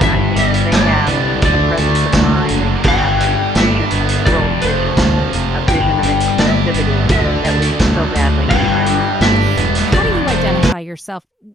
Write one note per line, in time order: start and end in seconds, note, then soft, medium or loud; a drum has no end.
0.00 0.26 G1 medium
0.00 0.36 G2 medium
0.00 0.36 D3 medium
0.00 0.37 G3 medium
0.00 0.36 B3 medium
0.00 0.35 D4 medium
0.00 0.35 B4 medium
0.00 0.39 E5 loud
0.00 kick loud
0.00 closed hi-hat medium
0.36 0.61 G1 medium
0.36 0.71 G3 soft
0.36 0.73 B3 soft
0.36 0.72 D4 medium
0.36 0.72 B4 medium
0.36 0.71 D5 medium
0.36 closed hi-hat medium
0.54 closed hi-hat medium
0.71 0.97 G1 medium
0.71 1.08 G2 medium
0.71 1.08 D3 medium
0.71 1.08 G3 medium
0.71 1.08 B3 medium
0.71 1.08 D4 medium
0.71 1.06 B4 medium
0.71 1.44 D5 medium
0.71 snare loud
0.71 closed hi-hat medium
1.06 1.32 C2 medium
1.06 1.43 G3 soft
1.06 1.44 B3 soft
1.06 1.43 D4 medium
1.06 1.43 B4 medium
1.06 closed hi-hat medium
1.42 1.68 D2 medium
1.42 2.49 D3 medium
1.42 1.79 A3 soft
1.42 1.79 D4 medium
1.42 1.80 F#4 medium
1.42 2.46 D5 medium
1.42 kick loud
1.42 closed hi-hat medium
1.46 1.78 A4 medium
1.77 2.03 D2 medium
1.77 2.84 A3 medium
1.77 2.13 A4 medium
1.77 closed hi-hat medium
1.81 2.12 D4 soft
1.81 2.13 F#4 medium
1.95 closed hi-hat medium
2.12 2.38 D2 loud
2.12 2.49 D3 medium
2.12 2.85 F#3 medium
2.12 2.49 A3 medium
2.12 2.49 D4 medium
2.12 2.49 F#4 medium
2.12 2.48 A4 medium
2.12 kick medium
2.12 snare loud
2.12 closed hi-hat medium
2.49 2.75 F#1 medium
2.49 2.85 D3 medium
2.49 2.85 D4 soft
2.49 2.86 F#4 medium
2.49 2.85 A4 medium
2.49 closed hi-hat medium
2.84 3.34 G1 medium
2.84 3.20 G2 medium
2.84 3.20 D3 medium
2.84 3.21 G3 medium
2.84 3.21 B3 medium
2.84 3.20 D4 medium
2.84 3.19 B4 medium
2.84 kick loud
2.84 crash medium
2.88 3.59 G5 loud
3.20 3.54 G3 soft
3.20 3.55 B3 soft
3.20 3.55 D4 soft
3.20 3.55 B4 soft
3.20 closed hi-hat medium
3.55 3.80 G1 loud
3.55 3.91 G2 medium
3.55 3.91 D3 medium
3.55 3.91 G3 medium
3.55 3.91 B3 medium
3.55 3.91 D4 medium
3.55 3.90 B4 medium
3.55 4.25 E5 medium
3.55 snare loud
3.55 closed hi-hat medium
3.91 4.16 G1 medium
3.91 4.25 G3 soft
3.91 4.27 B3 soft
3.91 4.27 D4 soft
3.91 4.27 B4 medium
3.91 closed hi-hat medium
4.09 closed hi-hat medium
4.25 4.51 F1 medium
4.25 5.67 F2 medium
4.25 5.67 C3 medium
4.25 4.61 F3 medium
4.25 4.62 C4 medium
4.25 4.62 F4 medium
4.25 4.61 A4 medium
4.25 4.62 D5 medium
4.25 kick loud
4.25 closed hi-hat medium
4.60 4.87 F1 medium
4.60 5.67 A3 medium
4.60 4.96 C4 soft
4.60 4.97 F4 medium
4.60 4.97 A4 medium
4.60 5.28 C5 medium
4.60 closed hi-hat medium
4.97 5.22 D2 medium
4.97 5.32 F3 medium
4.97 5.33 C4 medium
4.97 5.33 F4 medium
4.97 5.32 A4 medium
4.97 kick medium
4.97 snare loud
4.97 closed hi-hat medium
5.31 5.58 F1 medium
5.31 5.67 C3 medium
5.31 5.69 C4 soft
5.31 5.69 F4 soft
5.31 5.68 A4 soft
5.31 closed hi-hat medium
5.68 5.92 G1 medium
5.68 6.03 G2 medium
5.68 6.04 D3 medium
5.68 6.04 G3 medium
5.68 6.04 B3 medium
5.68 6.04 D4 medium
5.68 6.03 B4 medium
5.68 6.41 G5 loud
5.68 kick loud
5.68 closed hi-hat medium
6.02 6.28 G1 medium
6.02 7.09 G3 medium
6.02 6.39 B3 soft
6.02 6.39 D4 soft
6.02 6.39 B4 medium
6.02 closed hi-hat medium
6.07 6.38 G3 soft
6.20 closed hi-hat medium
6.38 6.63 G1 medium
6.38 6.74 G2 medium
6.38 6.75 D3 medium
6.38 6.74 G3 medium
6.38 6.75 B3 medium
6.38 6.75 D4 medium
6.38 6.74 B4 medium
6.38 7.12 E5 medium
6.38 snare loud
6.38 closed hi-hat medium
6.74 7.10 G1 medium
6.74 7.10 B3 soft
6.74 7.09 D4 medium
6.74 7.10 B4 medium
6.74 closed hi-hat medium
6.78 7.09 G3 soft
7.08 7.34 D2 medium
7.08 8.16 D3 medium
7.08 7.45 A3 medium
7.08 7.45 D4 medium
7.08 7.46 F#4 medium
7.08 8.13 D5 medium
7.08 kick loud
7.08 closed hi-hat medium
7.12 7.45 A4 medium
7.44 7.69 D2 medium
7.44 8.51 A3 medium
7.44 7.82 F#4 soft
7.44 7.81 A4 medium
7.44 closed hi-hat medium
7.50 7.82 D4 soft
7.62 closed hi-hat medium
7.79 8.04 D2 medium
7.79 8.17 D3 medium
7.79 8.51 F#3 medium
7.79 8.17 A3 medium
7.79 kick medium
7.79 snare loud
7.79 closed hi-hat medium
7.84 8.17 D4 medium
7.84 8.16 F#4 medium
7.84 8.15 A4 medium
8.15 8.51 D2 medium
8.15 8.51 D3 medium
8.15 8.52 D4 soft
8.15 8.52 F#4 medium
8.15 8.51 A4 medium
8.15 closed hi-hat medium
8.50 9.01 G1 medium
8.50 8.87 G2 medium
8.50 8.88 D3 medium
8.50 8.88 G3 medium
8.50 9.23 G5 loud
8.50 kick loud
8.50 crash medium
8.54 8.88 B3 medium
8.54 8.88 D4 medium
8.54 8.86 B4 medium
8.86 9.23 B3 soft
8.86 9.23 D4 soft
8.86 9.22 B4 soft
8.86 closed hi-hat medium
8.90 9.22 G3 soft
9.21 9.46 G1 medium
9.21 9.58 G2 medium
9.21 9.58 D3 medium
9.21 9.58 G3 medium
9.21 9.56 B4 medium
9.21 9.89 E5 medium
9.21 snare loud
9.21 closed hi-hat medium
9.25 9.58 B3 medium
9.25 9.57 D4 medium
9.56 9.81 E1 medium
9.56 9.92 G3 soft
9.56 9.93 B3 soft
9.56 9.93 D4 medium
9.56 9.92 B4 medium
9.56 closed hi-hat medium
9.75 snare soft
9.75 closed hi-hat medium
9.92 10.17 F1 medium
9.92 10.72 F2 medium
9.92 10.72 C3 medium
9.92 10.28 F3 medium
9.92 10.29 C4 medium
9.92 10.29 F4 medium
9.92 10.28 A4 medium
9.92 10.30 D5 medium
9.92 kick loud
9.92 closed hi-hat medium
10.28 10.53 F1 medium
10.28 10.72 A3 medium
10.28 10.62 C4 soft
10.28 10.63 F4 medium
10.28 10.63 A4 medium
10.28 10.62 C5 medium
10.28 closed hi-hat medium
10.63 10.72 D2 medium
10.63 10.72 F3 medium
10.63 10.72 C4 medium
10.63 10.72 F4 medium
10.63 10.72 A4 medium
10.63 10.72 C5 medium
10.63 kick medium
10.63 snare loud
10.63 closed hi-hat medium